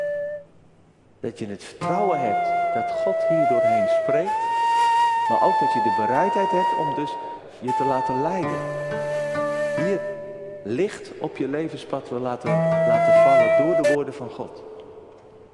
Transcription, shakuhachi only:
Already playing: D5
1.84 F5
2.94 E5
4.25 A5
4.42 A#5
5.26 A5
6.15 A#5
7.68 A5
8.46 D5
12.47 E5
13.84 D5

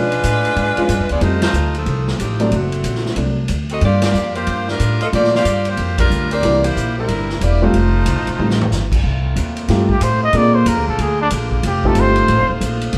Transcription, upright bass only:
Already playing: B2
0.24 A2
0.56 G#2
0.77 muted upright bass stroke
0.88 G2
1.00 F2
1.10 D2
1.21 F2
1.53 D2
1.86 C2
2.19 A1
2.51 F#1
2.84 A#1
3.16 C2
3.49 D2
3.82 G2
4.14 F2
4.47 G2
4.80 A2
5.13 A#2
5.45 G2
5.77 F2
6.10 D2
6.43 C2
6.76 A#1
7.08 G1
7.41 E1
7.73 F1
8.06 C2
8.16 A1
8.28 F1
8.39 A1
8.71 G1
9.03 C2
9.36 D#2
9.68 G2
10.01 A2
10.33 A#2
10.65 F2
10.77 D2
10.88 A#1
10.98 D2
11.31 A#1
11.63 F1
11.95 G1
12.28 A1
12.39 F1
12.49 D#1
12.61 A#1
12.93 C2

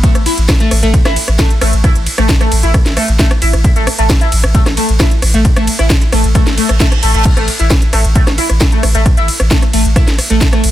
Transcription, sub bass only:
0.15 A1
0.37 A1
0.71 A1
0.83 A1
1.05 A1
1.28 A1
1.61 A1
1.73 A1
1.96 A1
2.18 A1
2.52 A1
2.63 A1
2.86 A1
3.08 A1
3.42 A1
3.53 A1
3.76 A1
3.98 A1
4.32 A1
4.44 A1
4.66 A1
4.89 A1
5.22 A1
5.34 A1
5.56 A1
5.79 A1
6.13 A1
6.24 A1
6.47 A1
6.69 A1
7.03 A1
7.14 A1
7.37 A1
7.59 A1
7.93 A1
8.05 A1
8.27 A1
8.50 A1
8.83 A1
8.95 A1
9.17 A1
9.40 A1
9.73 A1
9.85 A1
10.07 A1
10.30 A1
10.64 A1

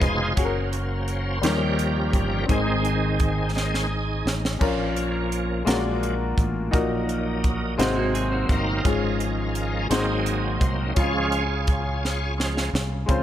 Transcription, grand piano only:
Already playing: C#3 G#3 B3 C#4 F4 B4
0.36 C#4 F#4 G#4
0.45 A#4
1.42 D#3 G3 A#3 C#4 D#4 A#4
2.46 G#2 C4 D#4
2.51 G#4
4.59 A#2 C#4 F4 A#4
5.65 G#3 A#3 C#4 F4 F#4 A#4
5.72 D4
6.71 A#2 D#4 F#4 A#4
7.78 C3 G#3 C4 D#4 F#4 C5
8.83 G#2 C#4 F4 G#4
9.89 G#2 G#3 C4 D#4 F#4 C5
10.94 C#3 C#4 F4
10.99 G#4
13.06 C#3 G#3 C4 C#4
13.10 F4 C5

